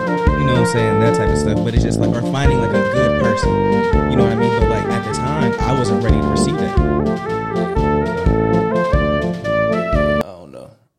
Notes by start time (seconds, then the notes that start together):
Already playing: C5
0.05 F3 D4 A#4, snare
0.16 snare
0.26 D2 C5, kick
0.54 F3 D4 A#4, snare
0.76 A1 A4, snare
1.04 F3 D4, snare
1.27 D2, kick, snare
1.53 F3 D4, snare
1.67 snare
1.76 A1, kick
2.00 F3 D4, snare
2.12 snare
2.21 F3 D4, snare
2.33 snare
2.45 G1 A#4, kick
2.70 G3 A#3 C5, snare
2.83 snare
2.94 D2 D5, snare
3.20 G3 A#3 C5, snare
3.43 G1 A#4, kick, snare
3.70 G3 A#3, snare
3.82 snare
3.91 D2 A4, kick
4.16 G3 A#3 G4, snare
4.29 snare
4.38 G3 A#3 A#4
4.42 snare
4.51 snare
4.60 G1 A4, kick
4.77 snare
4.85 G3 A#3 G4
4.89 snare
5.02 snare
5.09 D2 A4, snare
5.25 snare
5.37 G3 A#3 A#4, snare
5.51 snare
5.58 G1 A4, kick, snare
5.75 snare
5.84 G3 G4, snare
5.89 A#3
6.00 G4, snare
6.05 D2 F4
6.09 kick
6.21 snare
6.35 G3 A#3, snare
6.47 snare
6.53 A#3 G4, snare
6.57 G3
6.67 snare
6.75 D2 F4, kick
7.00 A4
7.04 F3 A3 G4, snare
7.15 snare
7.26 A1 A4, snare
7.50 G4, snare
7.55 F3 A3
7.75 D2 A4, kick, snare
8.01 F3 A3 A#4, snare
8.16 snare
8.24 A1 A4, kick
8.48 F3 A3, snare
8.69 A3 C5
8.73 F3, snare
8.83 snare
8.92 D2 D5, kick
9.18 A3, snare
9.22 F3
9.32 snare
9.43 A1 D5, snare
9.69 F3 A3 E5, snare
9.74 E5
9.92 D2 D5, kick, snare
10.18 A3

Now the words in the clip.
you know what I'm saying that type of stuff but it's just like or finding like a good person Mm-hmm. you know what I mean but like at the time I wasn't ready to receive that yeah. so But yeah, I don't know.